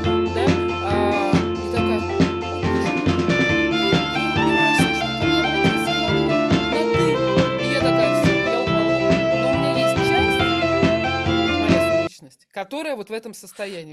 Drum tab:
CC |----------------|----------------|----------------|----------------|
HH |x-o-x-o-x-o-x-o-|x-o-x-o---------|x-o-x-o-x-o-x-o-|x-o-x-o-x-o-x-o-|
SD |----o-------o---|----o---oooooooo|----o-------o---|----o-------o---|
T1 |----------------|----------------|----------------|----------------|
T2 |----------------|----------------|----------------|----------------|
FT |----------------|----------------|----------------|----------------|
BD |o---o---o---o---|o---o---o---o---|o---o---o---o---|o---o---o---o---|

CC |----------------|----------------|x---------------|
HH |x-o-x-o-x-o-x-o-|x-o-x-o-x-o-----|--o-x-o-x-o-x-o-|
SD |----o-------o---|----o-------o---|----o-------o---|
T1 |----------------|-------------o--|----------------|
T2 |----------------|--------------o-|----------------|
FT |----------------|---------------o|----------------|
BD |o---o---o---o---|o---o---o---o---|o---o---o---o---|